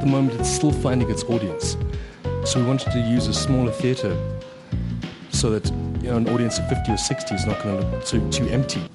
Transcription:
0.00 0.25 F4 medium
0.07 snare loud
0.07 hi-hat pedal medium
0.07 ride medium
0.07 maracas medium
0.27 0.39 A#4 medium
0.27 snare soft
0.27 maracas soft
0.38 0.55 C#2 medium
0.38 0.85 F#4 loud
0.38 kick medium
0.38 ride medium
0.38 low conga medium
0.38 maracas soft
0.57 ride soft
0.57 maracas soft
0.69 1.21 F#1 loud
0.69 1.13 E3 soft
0.69 1.14 G#3 soft
0.69 1.14 B3 medium
0.69 kick loud
0.69 ride medium
0.69 maracas medium
0.89 1.00 G#4 medium
0.89 maracas soft
1.00 1.29 B4 medium
1.00 kick medium
1.00 ride medium
1.00 maracas medium
1.18 ride medium
1.18 high conga medium
1.18 maracas medium
1.31 1.51 C#5 medium
1.31 snare loud
1.31 hi-hat pedal soft
1.31 ride medium
1.31 low conga medium
1.31 maracas medium
1.50 1.61 A#4 medium
1.50 maracas soft
1.62 1.88 E1 medium
1.62 1.91 G#4 medium
1.62 ride medium
1.62 low conga medium
1.62 maracas soft
1.81 kick loud
1.81 maracas soft
1.93 kick medium
1.93 ride medium
1.93 maracas medium
2.12 maracas soft
2.24 2.50 F#1 medium
2.24 2.44 B4 medium
2.24 snare soft
2.24 ride medium
2.24 maracas soft
2.42 2.55 C#5 medium
2.42 ride soft
2.42 high conga medium
2.42 maracas soft
2.54 2.79 D#5 medium
2.54 snare loud
2.54 hi-hat pedal medium
2.54 ride medium
2.54 maracas medium
2.74 snare soft
2.74 maracas soft
2.81 2.86 D#5 medium
2.86 3.02 G#1 medium
2.86 3.15 E5 loud
2.86 kick medium
2.86 ride medium
2.86 low conga medium
2.86 maracas soft
3.05 ride soft
3.05 maracas soft
3.17 3.68 D#2 loud
3.17 3.61 F3 soft
3.17 3.61 G#3 soft
3.17 3.61 C#4 medium
3.17 3.35 C#5 medium
3.17 kick loud
3.17 ride medium
3.17 maracas medium
3.36 3.68 D#5 medium
3.36 maracas soft
3.48 kick medium
3.48 ride medium
3.48 maracas soft
3.67 3.96 C#5 medium
3.67 ride soft
3.67 high conga medium
3.67 maracas soft
3.79 snare loud
3.79 hi-hat pedal soft
3.79 ride medium
3.79 low conga medium
3.79 maracas medium
3.98 4.56 C5 medium
3.98 maracas soft
4.10 4.36 G#1 medium
4.10 snare soft
4.10 ride medium
4.10 low conga medium
4.10 maracas soft
4.29 maracas soft
4.41 ride medium
4.41 maracas medium
4.59 maracas soft
4.72 4.98 A#1 loud
4.72 kick medium
4.72 snare soft
4.72 ride medium
4.72 maracas medium
4.90 ride soft
4.90 high conga medium
4.90 maracas soft
5.02 snare loud
5.02 hi-hat pedal medium
5.02 ride medium
5.02 maracas medium
5.22 snare soft
5.22 maracas soft
5.33 5.50 C#2 medium
5.33 kick medium
5.33 ride medium
5.33 low conga medium
5.33 maracas soft
5.53 ride soft
5.53 maracas soft
5.64 6.16 F#1 loud
5.64 6.53 E3 medium
5.64 6.53 G#3 soft
5.64 6.54 B3 medium
5.64 kick loud
5.64 ride medium
5.64 maracas medium
5.84 maracas soft
5.95 kick medium
5.95 ride medium
5.95 high conga medium
5.95 maracas soft
6.14 ride soft
6.14 high conga medium
6.14 maracas soft
6.26 6.48 D#5 medium
6.26 snare loud
6.26 hi-hat pedal soft
6.26 ride medium
6.26 low conga medium
6.26 maracas medium
6.46 6.69 E5 loud
6.46 maracas soft
6.57 6.83 E1 medium
6.57 ride medium
6.57 low conga medium
6.57 maracas soft
6.69 6.87 F#5 medium
6.76 kick loud
6.76 ride soft
6.76 maracas soft
6.88 7.10 G#5 loud
6.88 kick loud
6.88 ride medium
6.88 high conga soft
6.88 maracas medium
7.07 7.29 E5 loud
7.07 maracas soft
7.19 snare soft
7.19 ride medium
7.19 maracas soft
7.31 7.51 F#5 loud
7.37 7.48 F#1 medium
7.37 ride soft
7.37 high conga medium
7.37 maracas soft
7.49 7.72 D#5 medium
7.49 snare loud
7.49 hi-hat pedal medium
7.49 ride medium
7.49 maracas medium
7.69 7.90 C#5 medium
7.69 snare soft
7.69 maracas soft
7.81 7.97 A#1 medium
7.81 kick medium
7.81 ride medium
7.81 high conga medium
7.81 low conga medium
7.81 maracas soft
7.92 8.34 C5 medium
8.00 ride soft
8.00 maracas soft
8.12 8.63 D#2 loud
8.12 8.87 C#3 medium
8.12 8.87 F3 medium
8.12 8.87 G#3 soft
8.12 kick loud
8.12 ride medium
8.12 maracas soft
8.31 8.54 C#5 medium
8.31 maracas soft
8.43 kick medium
8.43 ride medium
8.43 maracas medium
8.54 8.87 D5 medium
8.61 ride soft
8.61 high conga medium
8.61 maracas soft
8.74 snare loud
8.74 hi-hat pedal soft
8.74 ride medium
8.74 low conga medium
8.74 maracas medium

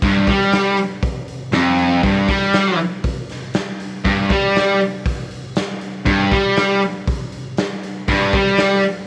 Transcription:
0.02 0.27 G2 loud
0.02 kick loud
0.02 open hi-hat medium
0.27 0.77 G3 medium
0.27 kick loud
0.27 open hi-hat medium
0.41 snare soft
0.53 snare loud
0.53 open hi-hat medium
0.77 open hi-hat medium
1.03 kick loud
1.03 open hi-hat medium
1.28 open hi-hat medium
1.52 2.02 F2 loud
1.52 snare loud
1.52 open hi-hat medium
1.78 open hi-hat soft
2.03 2.28 G2 loud
2.03 kick loud
2.03 open hi-hat medium
2.28 2.78 G3 medium
2.28 kick medium
2.28 open hi-hat medium
2.42 snare soft
2.53 snare loud
2.53 open hi-hat medium
2.79 open hi-hat medium
3.04 kick medium
3.04 open hi-hat medium
3.29 snare soft
3.29 open hi-hat medium
3.54 snare loud
3.54 open hi-hat medium
3.80 open hi-hat medium
4.04 4.29 G2 loud
4.04 kick loud
4.04 open hi-hat medium
4.30 4.80 G3 medium
4.30 kick loud
4.30 open hi-hat medium
4.56 snare loud
4.56 open hi-hat medium
4.81 open hi-hat medium
5.06 kick loud
5.06 open hi-hat medium
5.31 open hi-hat medium
5.56 snare loud
5.56 open hi-hat medium
5.81 open hi-hat medium
6.05 6.30 G2 loud
6.05 kick loud
6.05 open hi-hat medium
6.31 6.81 G3 loud
6.31 kick loud
6.31 open hi-hat soft
6.57 snare loud
6.57 open hi-hat medium
6.82 open hi-hat medium
7.08 kick loud
7.08 open hi-hat medium
7.32 open hi-hat medium
7.57 snare loud
7.57 open hi-hat medium
7.83 open hi-hat medium
8.08 8.33 G2 loud
8.08 kick medium
8.08 open hi-hat medium
8.33 8.83 G3 loud
8.33 kick loud
8.33 open hi-hat medium
8.47 snare soft
8.58 snare loud
8.58 open hi-hat medium
8.83 open hi-hat medium

